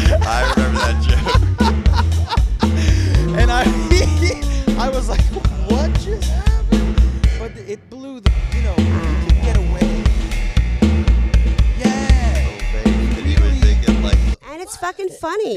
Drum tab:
CC |----------------|----------------|----------------|--------x-------|
RD |----------------|----------------|----------------|----------------|
HH |x-x-x-x-x-x-x-o-|x-x-x-x-x-x-x-o-|x-x-x-x-x-x-x-x-|x-x-x-x---------|
SD |----o-o--o--o--o|----o----o--o---|----o----o--o---|----o-o---------|
BD |o-------o-o---o-|--o---o-o-o---o-|--------o-o---o-|--o---o-o-------|

CC |----------------|----------------|----------------|
RD |x-x-x-x-x-x-x-x-|x-x-x-x-x-x-x-x-|x-x-x-x-x-x-x-x-|
HH |--------------o-|p-------------o-|p-------------o-|
SD |----o----o--o--o|----o-o--o--o--o|----o-o-----o--o|
BD |o-------o-o---o-|--o---o-o-o---o-|--------o-o---o-|